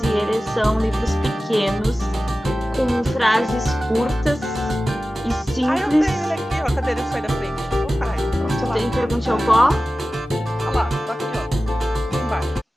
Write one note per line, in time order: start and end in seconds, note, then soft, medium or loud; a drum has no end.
0.02 0.41 D#2 medium
0.02 0.60 D#3 medium
0.02 0.59 G3 medium
0.02 0.59 A#3 medium
0.02 0.31 D4 medium
0.02 0.59 D4 medium
0.02 0.32 G4 medium
0.02 0.33 D5 medium
0.02 0.33 D#5 medium
0.02 pandeiro medium
0.20 pandeiro soft
0.32 0.45 D4 soft
0.32 0.45 G4 medium
0.32 0.46 D5 soft
0.32 0.46 D#5 soft
0.32 pandeiro medium
0.46 0.60 A#1 medium
0.46 0.56 D4 medium
0.46 0.57 G4 medium
0.46 0.57 D5 medium
0.46 0.57 D#5 medium
0.46 pandeiro soft
0.63 1.02 A#1 medium
0.63 1.21 A#2 soft
0.63 1.04 G3 soft
0.63 1.04 A#3 soft
0.63 1.04 D4 soft
0.63 pandeiro medium
0.79 0.91 G4 soft
0.79 0.92 D5 soft
0.79 0.92 D#5 soft
0.79 pandeiro soft
0.91 1.21 D4 medium
0.91 1.22 G4 medium
0.91 1.23 D5 medium
0.91 1.23 D#5 medium
0.91 pandeiro medium
1.07 1.20 D#2 medium
1.07 1.48 G3 medium
1.07 1.48 A#3 medium
1.07 1.49 D4 medium
1.07 pandeiro soft
1.23 1.62 D#3 medium
1.23 1.81 D#3 soft
1.23 1.37 D4 medium
1.23 1.38 G4 medium
1.23 1.37 D5 medium
1.23 1.38 D#5 medium
1.23 pandeiro medium
1.38 1.52 G4 soft
1.38 1.53 D5 soft
1.38 1.53 D#5 soft
1.38 pandeiro soft
1.52 1.82 G3 soft
1.52 1.82 A#3 soft
1.52 1.65 D4 soft
1.52 1.82 D4 medium
1.52 1.66 G4 medium
1.52 1.67 D5 soft
1.52 1.66 D#5 soft
1.52 pandeiro medium
1.66 1.81 A#1 medium
1.66 1.77 D4 medium
1.66 1.77 G4 medium
1.66 1.77 D5 medium
1.66 1.77 D#5 medium
1.66 pandeiro medium
1.84 2.36 A#1 medium
1.84 2.42 A#2 medium
1.84 pandeiro medium
1.99 2.40 G3 medium
1.99 2.40 A#3 medium
1.99 2.41 D4 medium
1.99 2.12 G4 soft
1.99 2.13 D5 soft
1.99 2.13 D#5 soft
1.99 pandeiro soft
2.13 2.28 D4 medium
2.13 2.28 G4 medium
2.13 2.26 D5 medium
2.13 2.27 D#5 medium
2.13 pandeiro medium
2.27 2.43 G4 soft
2.27 2.42 D5 soft
2.27 2.43 D#5 soft
2.27 pandeiro medium
2.44 2.83 A1 medium
2.44 3.02 A2 medium
2.44 3.00 G3 soft
2.44 3.00 C4 soft
2.44 3.00 E4 medium
2.44 2.73 A4 medium
2.44 2.74 C5 medium
2.44 2.74 E5 medium
2.44 2.75 G5 medium
2.44 pandeiro medium
2.61 pandeiro soft
2.74 2.87 A4 soft
2.74 2.87 C5 medium
2.74 2.88 E5 soft
2.74 2.88 G5 medium
2.74 pandeiro medium
2.88 3.02 E2 medium
2.88 2.98 A4 medium
2.88 2.98 C5 medium
2.88 2.99 E5 medium
2.88 2.99 G5 medium
2.88 pandeiro soft
3.05 3.43 E2 medium
3.05 3.63 E3 soft
3.05 3.31 G3 soft
3.05 3.31 C4 soft
3.05 3.31 E4 soft
3.05 pandeiro medium
3.21 3.34 C5 soft
3.21 3.34 E5 soft
3.21 3.35 G5 soft
3.21 pandeiro soft
3.34 3.45 G3 soft
3.34 3.45 C4 medium
3.34 3.46 E4 soft
3.34 3.64 A4 medium
3.34 3.64 C5 medium
3.34 3.64 E5 medium
3.34 3.65 G5 medium
3.34 pandeiro medium
3.48 3.62 A1 medium
3.48 3.90 A3 medium
3.48 3.90 C4 medium
3.48 3.90 F#4 medium
3.48 pandeiro soft
3.65 4.04 D2 medium
3.65 4.23 D3 medium
3.65 3.79 D4 medium
3.65 3.80 A4 medium
3.65 3.80 C5 medium
3.65 3.80 F#5 medium
3.65 pandeiro medium
3.81 3.95 A4 soft
3.81 3.95 C5 soft
3.81 3.95 F#5 soft
3.81 pandeiro soft
3.94 4.23 A3 medium
3.94 4.24 C4 soft
3.94 4.09 D4 soft
3.94 4.24 F#4 medium
3.94 4.09 A4 medium
3.94 4.10 C5 medium
3.94 4.10 F#5 soft
3.94 pandeiro medium
4.09 4.23 A1 medium
4.09 4.20 D4 medium
4.09 4.20 A4 medium
4.09 4.20 C5 medium
4.09 4.20 F#5 medium
4.09 pandeiro medium
4.26 4.52 D2 medium
4.26 4.83 A2 medium
4.26 pandeiro medium
4.41 4.82 A3 medium
4.41 4.82 C4 soft
4.41 4.82 F#4 medium
4.41 4.54 A4 soft
4.41 4.55 C5 soft
4.41 4.55 F#5 soft
4.41 pandeiro soft
4.55 4.69 C2 medium
4.55 4.69 D4 medium
4.55 4.70 A4 medium
4.55 4.69 C5 medium
4.55 4.68 F#5 medium
4.55 pandeiro medium
4.69 4.84 A1 medium
4.69 4.85 A4 soft
4.69 4.85 C5 soft
4.69 4.84 F#5 soft
4.69 pandeiro medium
4.86 5.25 G1 loud
4.86 5.44 G3 medium
4.86 5.42 D4 soft
4.86 5.14 F4 medium
4.86 5.42 F4 medium
4.86 5.42 A#4 medium
4.86 5.15 A#4 medium
4.86 5.15 D5 medium
4.86 5.16 G5 medium
4.86 pandeiro medium
5.03 pandeiro soft
5.15 5.29 F4 medium
5.15 5.29 A#4 soft
5.15 5.29 D5 medium
5.15 5.30 G5 soft
5.15 pandeiro medium
5.30 5.44 D2 medium
5.30 5.40 F4 medium
5.30 5.40 A#4 medium
5.30 5.40 D5 medium
5.30 5.41 G5 medium
5.30 pandeiro soft
5.47 5.86 D2 medium
5.47 6.05 D3 soft
5.47 5.75 D4 soft
5.47 5.76 F4 soft
5.47 5.76 A#4 medium
5.47 pandeiro medium
5.62 5.76 A#4 soft
5.62 5.77 D5 soft
5.62 5.76 G5 soft
5.62 pandeiro soft
5.76 6.06 F4 medium
5.76 6.06 A#4 medium
5.76 6.07 D5 medium
5.76 6.07 G5 medium
5.76 pandeiro medium
5.90 6.04 G1 medium
5.90 6.32 D4 medium
5.90 6.32 F4 medium
5.90 6.32 A#4 medium
5.90 pandeiro medium
6.07 6.46 G2 medium
6.07 6.65 G3 medium
6.07 6.21 F4 medium
6.07 6.22 A#4 medium
6.07 6.22 D5 medium
6.07 6.22 G5 medium
6.07 pandeiro medium
6.23 6.35 A#4 soft
6.23 6.36 D5 soft
6.23 6.37 G5 soft
6.23 pandeiro soft
6.36 6.65 D4 soft
6.36 6.49 F4 soft
6.36 6.66 F4 soft
6.36 6.49 A#4 soft
6.36 6.66 A#4 soft
6.36 6.50 D5 soft
6.36 6.50 G5 soft
6.36 pandeiro medium
6.50 6.64 D2 medium
6.50 6.60 F4 medium
6.50 6.61 A#4 medium
6.50 6.61 D5 medium
6.50 6.61 G5 medium
6.50 pandeiro medium
6.68 7.19 D2 medium
6.68 7.25 D3 soft
6.68 pandeiro medium
6.83 7.24 D4 soft
6.83 7.24 F4 soft
6.83 7.24 A#4 medium
6.83 6.96 A#4 soft
6.83 6.97 D5 soft
6.83 6.97 G5 soft
6.83 pandeiro soft
6.96 7.11 F4 medium
6.96 7.11 A#4 medium
6.96 7.10 D5 medium
6.96 7.09 G5 medium
6.96 pandeiro medium
7.11 7.27 A#4 soft
7.11 7.26 D5 soft
7.11 7.26 G5 soft
7.11 pandeiro medium
7.28 7.67 E1 medium
7.28 7.86 E3 medium
7.28 7.57 D4 soft
7.28 7.55 G4 medium
7.28 7.57 G4 medium
7.28 7.56 A#4 medium
7.28 7.57 A#4 medium
7.28 7.58 D5 medium
7.28 7.57 E5 medium
7.28 pandeiro medium
7.44 pandeiro soft
7.56 7.69 G4 soft
7.56 7.70 A#4 soft
7.56 7.71 D5 medium
7.56 7.70 E5 soft
7.56 pandeiro medium
7.71 7.85 A#1 medium
7.71 7.83 D4 medium
7.71 7.81 G4 medium
7.71 7.83 G4 medium
7.71 7.81 A#4 medium
7.71 7.83 A#4 medium
7.71 7.82 D5 medium
7.71 7.82 E5 medium
7.71 pandeiro soft
7.88 8.27 A#1 medium
7.88 8.46 E3 soft
7.88 8.06 D4 soft
7.88 8.06 G4 soft
7.88 8.07 A#4 soft
7.88 pandeiro medium
8.03 8.16 A#4 soft
8.03 8.17 D5 soft
8.03 8.17 E5 soft
8.03 pandeiro soft
8.16 8.29 D4 medium
8.16 8.47 G4 medium
8.16 8.29 G4 medium
8.16 8.47 A#4 medium
8.16 8.29 A#4 soft
8.16 8.48 D5 medium
8.16 8.47 E5 medium
8.16 pandeiro medium
8.32 8.46 E2 medium
8.32 8.74 G3 medium
8.32 8.74 C#4 medium
8.32 8.74 E4 medium
8.32 pandeiro soft
8.48 8.88 A1 medium
8.48 9.07 A2 soft
8.48 8.62 E4 medium
8.48 8.63 A4 medium
8.48 8.63 C#5 medium
8.48 8.63 G5 medium
8.48 pandeiro medium
8.64 8.78 C#5 soft
8.64 8.78 G5 soft
8.64 pandeiro soft
8.78 9.19 G3 medium
8.78 9.20 C#4 soft
8.78 8.91 E4 medium
8.78 9.20 E4 soft
8.78 8.91 A4 soft
8.78 8.92 C#5 medium
8.78 8.92 G5 medium
8.78 pandeiro medium
8.92 9.06 E2 medium
8.92 9.02 E4 medium
8.92 9.03 A4 medium
8.92 9.03 C#5 medium
8.92 9.03 G5 medium
8.92 pandeiro medium
9.09 9.61 C#2 medium
9.09 9.67 E3 soft
9.09 pandeiro medium
9.25 9.65 G3 medium
9.25 9.65 C#4 medium
9.25 9.66 E4 medium
9.25 9.38 A4 soft
9.25 9.39 C#5 soft
9.25 9.39 G5 soft
9.25 pandeiro soft
9.38 9.53 E4 medium
9.38 9.53 A4 medium
9.38 9.53 C#5 medium
9.38 9.51 G5 medium
9.38 pandeiro medium
9.53 9.69 A4 soft
9.53 9.68 C#5 soft
9.53 9.68 G5 soft
9.53 pandeiro medium
9.69 10.09 D2 medium
9.69 10.27 D3 medium
9.69 10.09 C4 medium
9.69 9.97 F4 medium
9.69 10.09 F4 medium
9.69 10.09 A4 medium
9.69 9.98 A4 medium
9.69 9.99 C5 medium
9.69 10.00 D5 medium
9.69 pandeiro medium
9.86 pandeiro soft
9.98 10.11 F4 medium
9.98 10.12 A4 soft
9.98 10.12 C5 soft
9.98 10.13 D5 medium
9.98 pandeiro medium
10.12 10.27 A1 medium
10.12 10.23 F4 medium
10.12 10.23 A4 medium
10.12 10.23 C5 medium
10.12 10.24 D5 medium
10.12 pandeiro soft
10.30 10.69 A1 medium
10.30 10.88 A2 soft
10.30 10.59 C4 soft
10.30 10.59 F4 medium
10.30 10.59 A4 medium
10.30 pandeiro medium
10.46 10.59 A4 soft
10.46 10.59 C5 soft
10.46 10.60 D5 medium
10.46 pandeiro soft
10.59 10.89 F4 medium
10.59 10.89 A4 medium
10.59 10.90 C5 medium
10.59 10.90 D5 medium
10.59 pandeiro medium
10.73 10.87 D2 medium
10.73 11.15 C4 medium
10.73 11.15 F4 medium
10.73 11.16 A4 medium
10.73 pandeiro medium
10.91 11.30 D3 medium
10.91 11.49 D3 medium
10.91 11.05 F4 medium
10.91 11.05 A4 medium
10.91 11.06 C5 medium
10.91 11.05 D5 medium
10.91 pandeiro medium
11.07 11.19 A4 soft
11.07 11.19 C5 soft
11.07 pandeiro soft
11.19 11.61 C4 soft
11.19 11.32 F4 medium
11.19 11.62 F4 medium
11.19 11.33 A4 medium
11.19 11.62 A4 medium
11.19 11.33 C5 medium
11.19 11.33 D5 medium
11.19 pandeiro medium
11.33 11.48 A1 medium
11.33 11.44 F4 medium
11.33 11.44 A4 medium
11.33 11.45 C5 medium
11.33 11.45 D5 medium
11.33 pandeiro medium
11.51 12.03 A1 medium
11.51 12.09 A2 medium
11.51 pandeiro medium
11.66 12.08 C4 soft
11.66 12.08 F4 medium
11.66 12.08 A4 medium
11.66 11.79 A4 soft
11.66 11.80 C5 soft
11.66 11.80 D5 soft
11.66 pandeiro soft
11.80 11.95 F4 medium
11.80 11.95 A4 medium
11.80 11.95 C5 medium
11.80 11.93 D5 medium
11.80 pandeiro medium
11.95 12.11 A4 soft
11.95 12.10 C5 soft
11.95 12.10 D5 soft
11.95 pandeiro medium
12.11 12.51 D2 loud
12.11 12.62 D3 soft
12.11 12.53 C4 medium
12.11 12.39 F4 medium
12.11 12.53 F4 medium
12.11 12.40 A4 medium
12.11 12.53 A4 medium
12.11 12.40 C5 medium
12.11 12.41 D5 medium
12.11 pandeiro medium
12.29 pandeiro soft
12.40 12.54 F4 soft
12.40 12.55 A4 soft
12.40 12.55 C5 medium
12.40 12.56 D5 medium
12.40 pandeiro medium
12.55 12.62 A1 medium
12.55 12.62 C4 medium
12.55 12.62 F4 medium
12.55 12.62 A4 medium
12.55 12.62 C5 medium
12.55 12.62 D5 medium
12.55 pandeiro soft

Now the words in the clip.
E eles são livros pequenos, com frases curtas e Ah, eu simples. tenho ele aqui, ó. Cadê? Deixa eu sair da frente. Ô, caralho, pra onde Tu tem Pergunte ao Pó? Olha lá, tá aqui, ó. Aqui embaixo.